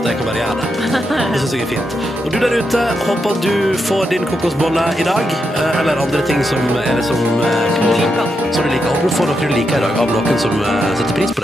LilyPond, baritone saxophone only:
\new Staff \with { instrumentName = "Baritone saxophone" } { \clef bass \time 4/4 \key c \minor \tempo 4 = 106 c8 g,8 c4 g,8 r8 g,4 | c8 g,8 c4 g,8 d,8 ees,8 f,8 | f,4 f,8. c16 c8. f16 a,4 | bes,4 bes,8. f,16 f,8. r16 bes,4 |
ees,4 ees,8. bes,16 bes,8. ees16 ees,4 | }